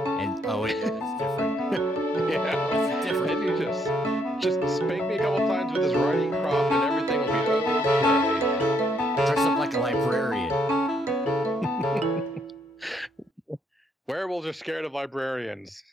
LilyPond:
<<
  \new Staff \with { instrumentName = "Grand piano" } { \time 7/8 \key e \dorian \tempo 4 = 158 a''8 r8 cis''8 a'8 r8 a''8 a'8 | e''8 r8 cis''8 a'8 r8 e''8 a'8 | e''8 r8 cis''8 a'8 r8 e''8 a'8 | e''8 r8 cis''8 a'8 r8 e''8 a'8 |
e''8 r8 cis''8 a'8 r8 e''8 a'8 | a''8 r8 cis''8 a'8 r8 a''8 a'8 | a''8 r8 cis''8 a'8 r8 a''8 a'8 | a''8 r8 cis''8 a'8 r8 a''8 a'8 |
a''8 r8 cis''8 a'8 r8 a''8 a'8 | cis''8 r2. | }
  \new Staff \with { instrumentName = "String section" } { \time 7/8 \key e \dorian r2. r8 | <a' d''>2.~ <a' d''>8~ | <a' d''>2. r8 | r2. r8 |
r2. r8 | <a' e''>2.~ <a' e''>8~ | <a' e''>2. r8 | r2. r8 |
r2. r8 | r2. r8 | }
  \new Staff \with { instrumentName = "Alto flute" } { \time 7/8 \key e \dorian r2. r8 | a'8 a'8 a'8 a'8 a'8 a'8 a'8 | a'8 a'8 a'8 a'8 a'8 a'8 r8 | r2. r8 |
r2. r8 | a'8 a'8 a'8 a'8 a'8 a'8 a'8 | a'8 a'8 a'8 a'8 a'8 a'8 r8 | r2. r8 |
r2. r8 | r2. r8 | }
  \new Staff \with { instrumentName = "Marimba" } { \time 7/8 \key e \dorian cis'8 r8 b'8 e'8 b'8 r8 cis''8 | cis'8 r8 fis'8 d'8 fis'8 r8 a'8 | cis'8 r8 fis'8 d'8 fis'8 r8 a'8 | cis'8 r8 fis'8 d'8 fis'8 r8 a'8 |
cis'8 r8 fis'8 d'8 fis'8 r8 a'8 | cis'8 r8 b'8 e'8 b'8 r8 cis''8 | cis'8 r8 b'8 e'8 b'8 r8 cis''8 | cis'8 r8 b'8 e'8 b'8 r8 cis''8 |
cis'8 r8 b'8 e'8 b'8 r8 cis''8 | e'8 r2. | }
  \new Staff \with { instrumentName = "Bass clarinet" } { \time 7/8 \key e \dorian cis'8 e'8 b8 r8 a8 b8 cis8 | a8 b8 fis8 r8 e8 fis8 cis8 | a8 b8 fis8 r8 e8 fis8 cis8 | a8 b8 fis8 cis8 e8 fis8 cis8 |
a8 b8 fis8 cis8 e8 fis8 cis8 | cis'8 e'8 b8 cis8 a8 b8 cis8 | cis'8 e'8 b8 cis8 a8 b8 cis8 | cis'8 e'8 b8 cis8 a8 b8 cis8 |
cis'8 e'8 b8 cis8 a8 b8 cis8 | e8 r2. | }
>>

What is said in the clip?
And oh wait, no, that's different. Yeah. That's a different. And you just just spank me a couple times with this riding crop and everything will be okay. Yeah. Dress up like a librarian. Werewolves are scared of librarians.